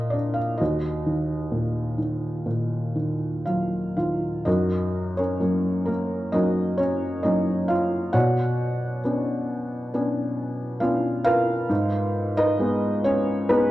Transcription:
0.00 0.57 A#2 medium
0.00 0.56 A#4 soft
0.00 0.14 D#5 medium
0.10 0.59 D4 soft
0.10 0.36 D5 medium
0.34 0.59 F5 medium
0.58 4.43 D#2 medium
0.58 3.43 F#4 soft
0.58 3.42 D#5 medium
1.06 1.97 D#3 soft
1.52 2.45 A#2 soft
1.98 2.94 D#3 soft
2.46 4.42 A#2 soft
2.95 3.95 D#3 soft
3.45 4.43 F#3 soft
3.45 3.95 F4 soft
3.45 3.95 F5 medium
3.97 4.45 D#3 soft
3.97 4.44 F4 soft
3.97 4.47 F5 soft
4.45 8.11 F#2 medium
4.45 5.13 D#4 soft
4.45 5.14 F#4 soft
4.45 5.14 A#4 soft
4.45 5.19 D#5 medium
5.17 5.39 C#4 soft
5.17 5.84 A#4 soft
5.17 5.89 C#5 medium
5.40 6.30 F#3 soft
5.40 5.86 A#3 soft
5.40 6.31 C#4 soft
5.86 6.30 A#3 soft
5.86 6.33 A#4 medium
6.32 7.21 F#3 soft
6.32 7.22 A#3 soft
6.32 6.78 C#4 soft
6.32 6.77 D#4 medium
6.32 6.77 F#4 medium
6.32 6.77 A#4 soft
6.32 6.76 D#5 medium
6.78 7.22 C#4 medium
6.78 7.21 C#5 medium
7.23 8.12 F#3 soft
7.23 8.12 A#3 soft
7.23 8.12 C#4 soft
7.23 7.66 D#4 medium
7.23 7.70 D#5 medium
7.68 8.12 F4 medium
7.68 8.11 F5 medium
8.13 11.65 B2 medium
8.13 9.01 F#4 medium
8.13 9.01 C#5 medium
8.13 9.01 D5 medium
8.13 9.00 F#5 medium
9.04 9.91 B3 soft
9.04 9.91 C#4 soft
9.04 9.91 D4 soft
9.94 10.79 B3 soft
9.94 10.79 C#4 soft
9.94 10.79 D4 medium
10.80 11.67 B3 soft
10.80 11.67 C#4 soft
10.80 11.67 D4 soft
10.80 11.23 F4 medium
10.80 11.23 F5 medium
11.24 12.33 F4 medium
11.24 12.33 A#4 medium
11.24 12.33 B4 medium
11.24 12.40 F5 loud
11.69 13.71 G#2 medium
12.37 13.01 D#4 medium
12.37 13.02 B4 medium
12.37 13.01 D#5 medium
12.59 13.47 G#3 soft
12.59 13.47 B3 medium
13.04 13.47 C#4 medium
13.04 13.51 C#5 medium
13.49 13.71 G#3 medium
13.49 13.71 B3 medium
13.49 13.71 D#4 medium
13.49 13.71 B4 medium

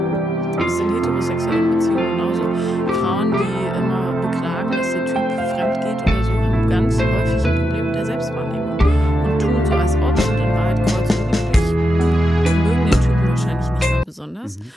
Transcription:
0.00 0.54 G1 soft
0.00 0.60 G2 soft
0.00 0.54 C3 soft
0.00 0.54 E3 medium
0.00 0.55 E3 soft
0.00 0.11 G3 soft
0.00 0.54 G3 medium
0.00 0.56 B3 medium
0.00 0.54 G4 medium
0.00 0.55 G4 medium
0.13 0.57 G3 soft
0.58 3.28 F2 medium
0.58 6.02 F3 medium
0.58 6.02 A3 medium
0.58 6.02 C4 medium
0.58 1.47 F4 medium
0.58 3.29 A4 medium
1.03 2.82 C3 soft
1.49 2.39 A3 soft
1.49 1.98 E4 medium
1.95 2.84 C4 soft
1.95 2.84 F4 medium
2.40 4.19 A3 soft
2.86 4.65 C4 soft
2.86 3.34 G4 medium
3.32 6.02 C2 soft
3.32 5.58 A4 medium
3.32 6.04 C5 medium
3.78 5.57 C3 soft
4.24 5.14 A3 soft
4.70 5.60 C4 soft
4.70 6.12 C5 medium
5.16 6.04 A3 soft
5.16 5.37 G5 medium
5.38 5.59 F5 medium
5.62 6.05 C4 soft
5.62 6.04 E5 soft
6.06 7.44 A1 medium
6.06 8.77 B2 medium
6.06 11.50 C3 medium
6.06 11.50 A3 medium
6.06 6.97 A3 soft
6.06 8.78 E4 medium
6.06 7.01 A4 medium
6.53 7.42 E4 soft
6.98 8.76 A3 medium
6.98 7.41 C5 medium
7.44 8.76 E2 medium
7.44 8.76 E4 soft
7.44 8.85 B4 medium
8.80 10.13 D2 loud
8.80 11.50 D3 medium
8.80 11.51 D4 medium
8.80 11.51 F4 medium
8.80 9.47 A4 medium
9.26 10.16 A3 soft
9.47 9.72 G4 medium
9.72 11.50 F4 medium
9.72 10.19 G4 medium
10.17 11.50 A1 medium
10.17 11.50 A3 medium
10.17 11.51 C5 medium
10.17 snare soft
10.87 snare medium
11.10 snare medium
11.33 snare medium
11.54 12.87 E2 medium
11.54 14.03 B2 medium
11.54 12.44 E3 medium
11.54 14.03 G#3 medium
11.54 14.03 E4 medium
11.54 14.03 G#4 medium
11.54 12.48 G#4 medium
11.54 kick loud
11.54 closed hi-hat medium
11.99 13.78 B3 soft
11.99 closed hi-hat soft
12.45 14.03 E3 medium
12.45 13.33 B4 medium
12.45 closed hi-hat medium
12.91 14.03 B1 medium
12.91 14.03 B2 medium
12.91 cross-stick loud
12.91 closed hi-hat medium
13.38 closed hi-hat medium
13.82 14.03 C5 loud
13.82 closed hi-hat medium

